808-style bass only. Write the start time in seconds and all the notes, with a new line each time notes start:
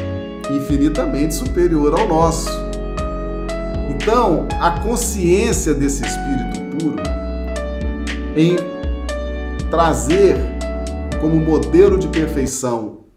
Already playing: F#2
0.70 F#1
1.46 F#1
2.22 F#1
2.99 F#1
3.75 F#1
4.52 F#1
5.03 C#2
5.53 F#1
7.06 B1
7.82 B1
8.84 B1
9.60 B1
10.36 B1
10.87 D2
11.12 B1
11.88 B1